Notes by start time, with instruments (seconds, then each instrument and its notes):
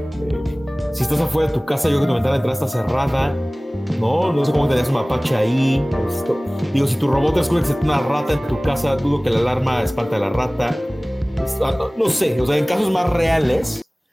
Already playing: tine electric piano D#3 F#3 C4 A4 F#5, clean electric guitar D#4 A4
0.12 fingered electric bass C2, tine electric piano D#3 A#3 D4, closed hi-hat
0.31 tine electric piano A#4, kick
0.46 kick, closed hi-hat
0.67 tine electric piano D5
0.79 kick, closed hi-hat
1.01 tine electric piano G5
1.14 snare, closed hi-hat
1.48 kick, closed hi-hat
1.83 fingered electric bass F2, tine electric piano G3 A#3 D#4 D#5
2.02 fingered electric bass F3, tine electric piano F5
2.18 fingered electric bass F2
2.37 fingered electric bass A2, tine electric piano C5
2.52 fingered electric bass G2
2.73 tine electric piano D#5
2.86 fingered electric bass D#2, snare
3.05 fingered electric bass C2, snare
3.19 fingered electric bass F2, tine electric piano A#3 D#4 F4 G4 A#4, kick, ride
3.28 tine electric piano C5
3.53 ride
3.74 fingered electric bass G2
3.87 snare, ride
4.22 tine electric piano A#3 D#4 F4 G4 D#5, ride
4.41 tine electric piano A#3 D#4 F4 G4 C5
4.54 fingered electric bass D#2, clean electric guitar A#4 D#5, kick, ride
4.75 clean electric guitar A4 D5, snare
4.89 clean electric guitar G4 C5, ride
5.10 fingered electric bass D#2, clean electric guitar A4 D5, snare
5.22 clean electric guitar C5, snare, ride
5.26 clean electric guitar G4
5.45 clean electric guitar F4 A#4
5.57 tine electric piano A#3 D#4 F4 G4 C5, ride
5.76 kick
5.91 fingered electric bass F2, tine electric piano A#3 D#4 F4 G4 D5, kick, ride
6.26 ride
6.46 fingered electric bass G2
6.59 snare, ride
6.94 ride
7.13 tine electric piano A#3 D#4 F4 G4 D5, kick
7.27 fingered electric bass D#2, kick, ride
7.49 snare
7.61 tine electric piano A#3 D#4 F4 G4 D5, kick, ride
7.82 fingered electric bass D#2, kick, snare
7.94 snare, ride
7.99 clean electric guitar F4 A#4
8.16 clean electric guitar G4 C5
8.29 clean electric guitar D5, kick, ride
8.33 clean electric guitar A4
8.49 clean electric guitar G4 C5, kick
8.64 fingered electric bass G1, tine electric piano G3 A#3 F4, kick, ride
8.98 ride
9.32 snare, ride
9.67 tine electric piano C4 A4, ride
9.86 kick
10.00 tine electric piano A#3 D4 F4 A4 A#4, ride
10.34 fingered electric bass A#1, kick, ride
10.68 tine electric piano E4 C5, muted fingered electric bass stroke, snare, ride
10.89 fingered electric bass G1
11.03 fingered electric bass C2, ride
11.22 kick
11.37 tine electric piano G4 E5, kick, ride
11.70 kick, ride
12.05 tine electric piano A3 A#3 D4 E4 C5, snare, ride
12.39 kick, ride
12.50 tine electric piano C5
12.59 tine electric piano D4 A#4, ride
12.73 ride
12.95 snare
13.07 fingered electric bass A#1, kick, ride
13.27 kick, snare
13.41 fingered electric bass C2, tine electric piano A#3 D4 E4, snare, ride
13.62 fingered electric bass A1
13.76 ride